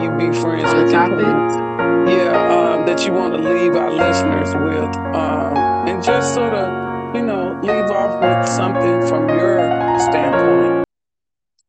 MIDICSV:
0, 0, Header, 1, 2, 480
1, 0, Start_track
1, 0, Key_signature, -5, "minor"
1, 0, Tempo, 1117318
1, 1718, Tempo, 1043478
1, 1719, Time_signature, 4, 2, 24, 8
1, 3158, Tempo, 1067616
1, 4826, End_track
2, 0, Start_track
2, 0, Title_t, "Grand piano"
2, 0, Program_c, 0, 0
2, 0, Control_c, 0, 64, 127
2, 0, Note_on_c, 0, 46, 48
2, 0, Note_on_c, 0, 58, 37
2, 0, Note_on_c, 0, 68, 52
2, 0, Note_on_c, 0, 70, 54
2, 0, Note_on_c, 0, 73, 65
2, 38, Note_on_c, 0, 65, 40
2, 111, Note_off_c, 0, 58, 0
2, 158, Note_on_c, 0, 58, 38
2, 234, Note_off_c, 0, 65, 0
2, 266, Note_off_c, 0, 70, 0
2, 267, Note_off_c, 0, 68, 0
2, 275, Note_on_c, 0, 70, 76
2, 280, Note_on_c, 0, 61, 51
2, 281, Note_off_c, 0, 73, 0
2, 281, Note_on_c, 0, 65, 54
2, 354, Note_off_c, 0, 58, 0
2, 410, Note_on_c, 0, 58, 34
2, 507, Note_off_c, 0, 61, 0
2, 507, Note_off_c, 0, 65, 0
2, 521, Note_off_c, 0, 70, 0
2, 527, Note_on_c, 0, 68, 60
2, 534, Note_on_c, 0, 65, 37
2, 600, Note_off_c, 0, 58, 0
2, 656, Note_on_c, 0, 58, 34
2, 723, Note_off_c, 0, 65, 0
2, 749, Note_off_c, 0, 46, 0
2, 767, Note_off_c, 0, 68, 0
2, 768, Note_on_c, 0, 70, 68
2, 770, Note_on_c, 0, 53, 38
2, 772, Note_on_c, 0, 61, 51
2, 774, Note_on_c, 0, 65, 52
2, 844, Note_off_c, 0, 58, 0
2, 881, Note_off_c, 0, 61, 0
2, 882, Note_off_c, 0, 65, 0
2, 887, Note_on_c, 0, 73, 68
2, 888, Note_off_c, 0, 70, 0
2, 891, Note_on_c, 0, 58, 36
2, 961, Note_off_c, 0, 53, 0
2, 1004, Note_on_c, 0, 75, 83
2, 1007, Note_off_c, 0, 73, 0
2, 1007, Note_on_c, 0, 68, 62
2, 1009, Note_on_c, 0, 70, 58
2, 1010, Note_on_c, 0, 65, 45
2, 1081, Note_off_c, 0, 58, 0
2, 1131, Note_on_c, 0, 58, 42
2, 1201, Note_off_c, 0, 65, 0
2, 1247, Note_on_c, 0, 61, 42
2, 1321, Note_off_c, 0, 58, 0
2, 1366, Note_on_c, 0, 58, 38
2, 1438, Note_off_c, 0, 61, 0
2, 1469, Note_off_c, 0, 68, 0
2, 1470, Note_off_c, 0, 70, 0
2, 1482, Note_on_c, 0, 73, 67
2, 1485, Note_off_c, 0, 75, 0
2, 1488, Note_on_c, 0, 65, 47
2, 1557, Note_off_c, 0, 58, 0
2, 1603, Note_on_c, 0, 58, 36
2, 1674, Note_off_c, 0, 65, 0
2, 1713, Note_off_c, 0, 73, 0
2, 1713, Note_on_c, 0, 77, 77
2, 1718, Note_off_c, 0, 58, 0
2, 1720, Note_on_c, 0, 42, 51
2, 1720, Note_on_c, 0, 73, 59
2, 1721, Note_on_c, 0, 70, 61
2, 1725, Control_c, 0, 64, 0
2, 1800, Control_c, 0, 64, 127
2, 1849, Note_on_c, 0, 58, 39
2, 1969, Note_on_c, 0, 66, 45
2, 2036, Note_off_c, 0, 58, 0
2, 2090, Note_on_c, 0, 58, 43
2, 2156, Note_off_c, 0, 66, 0
2, 2201, Note_on_c, 0, 61, 45
2, 2276, Note_off_c, 0, 58, 0
2, 2320, Note_on_c, 0, 58, 37
2, 2392, Note_off_c, 0, 61, 0
2, 2421, Note_off_c, 0, 73, 0
2, 2422, Note_off_c, 0, 70, 0
2, 2435, Note_on_c, 0, 80, 77
2, 2436, Note_off_c, 0, 77, 0
2, 2441, Note_on_c, 0, 66, 40
2, 2512, Note_off_c, 0, 58, 0
2, 2559, Note_on_c, 0, 58, 41
2, 2632, Note_off_c, 0, 66, 0
2, 2661, Note_off_c, 0, 42, 0
2, 2672, Note_on_c, 0, 78, 78
2, 2676, Note_off_c, 0, 80, 0
2, 2676, Note_on_c, 0, 73, 65
2, 2677, Note_on_c, 0, 49, 38
2, 2679, Note_on_c, 0, 70, 61
2, 2750, Note_off_c, 0, 58, 0
2, 2800, Note_on_c, 0, 58, 43
2, 2869, Note_off_c, 0, 49, 0
2, 2919, Note_on_c, 0, 66, 41
2, 2991, Note_off_c, 0, 58, 0
2, 3040, Note_on_c, 0, 58, 40
2, 3112, Note_off_c, 0, 66, 0
2, 3164, Note_on_c, 0, 61, 40
2, 3233, Note_off_c, 0, 58, 0
2, 3290, Note_on_c, 0, 58, 36
2, 3356, Note_off_c, 0, 61, 0
2, 3384, Note_off_c, 0, 73, 0
2, 3385, Note_off_c, 0, 70, 0
2, 3400, Note_off_c, 0, 78, 0
2, 3407, Note_on_c, 0, 75, 79
2, 3414, Note_on_c, 0, 66, 46
2, 3481, Note_off_c, 0, 58, 0
2, 3542, Note_on_c, 0, 58, 39
2, 3603, Note_off_c, 0, 66, 0
2, 3648, Note_off_c, 0, 75, 0
2, 3649, Note_on_c, 0, 77, 76
2, 3652, Control_c, 0, 64, 0
2, 3652, Note_on_c, 0, 73, 53
2, 3654, Note_off_c, 0, 58, 0
2, 3654, Note_on_c, 0, 72, 47
2, 3655, Note_on_c, 0, 46, 54
2, 3723, Control_c, 0, 64, 127
2, 3776, Note_on_c, 0, 61, 41
2, 3868, Note_off_c, 0, 73, 0
2, 3869, Note_off_c, 0, 72, 0
2, 3883, Note_off_c, 0, 77, 0
2, 3885, Note_on_c, 0, 73, 66
2, 3891, Note_on_c, 0, 65, 45
2, 3957, Note_off_c, 0, 61, 0
2, 4008, Note_on_c, 0, 61, 43
2, 4075, Note_off_c, 0, 65, 0
2, 4120, Note_off_c, 0, 73, 0
2, 4127, Note_on_c, 0, 75, 73
2, 4129, Note_on_c, 0, 65, 45
2, 4195, Note_off_c, 0, 61, 0
2, 4247, Note_on_c, 0, 61, 37
2, 4262, Note_on_c, 0, 77, 63
2, 4268, Note_off_c, 0, 75, 0
2, 4317, Note_off_c, 0, 65, 0
2, 4318, Note_on_c, 0, 78, 56
2, 4319, Note_off_c, 0, 77, 0
2, 4361, Note_on_c, 0, 80, 62
2, 4362, Note_off_c, 0, 78, 0
2, 4368, Note_on_c, 0, 65, 38
2, 4394, Note_on_c, 0, 82, 58
2, 4397, Note_off_c, 0, 80, 0
2, 4424, Note_on_c, 0, 80, 64
2, 4426, Note_off_c, 0, 82, 0
2, 4437, Note_off_c, 0, 61, 0
2, 4447, Note_on_c, 0, 78, 59
2, 4455, Note_off_c, 0, 80, 0
2, 4480, Note_on_c, 0, 61, 37
2, 4480, Note_on_c, 0, 77, 53
2, 4483, Note_off_c, 0, 78, 0
2, 4511, Note_on_c, 0, 75, 56
2, 4519, Note_off_c, 0, 77, 0
2, 4552, Note_on_c, 0, 72, 56
2, 4555, Note_off_c, 0, 75, 0
2, 4558, Note_off_c, 0, 65, 0
2, 4588, Note_off_c, 0, 46, 0
2, 4595, Note_on_c, 0, 73, 76
2, 4597, Note_off_c, 0, 72, 0
2, 4599, Note_on_c, 0, 53, 41
2, 4599, Note_on_c, 0, 70, 58
2, 4601, Note_on_c, 0, 65, 54
2, 4673, Note_off_c, 0, 61, 0
2, 4721, Note_on_c, 0, 61, 38
2, 4791, Note_off_c, 0, 53, 0
2, 4826, Note_off_c, 0, 61, 0
2, 4826, Note_off_c, 0, 65, 0
2, 4826, Note_off_c, 0, 70, 0
2, 4826, Note_off_c, 0, 73, 0
2, 4826, End_track
0, 0, End_of_file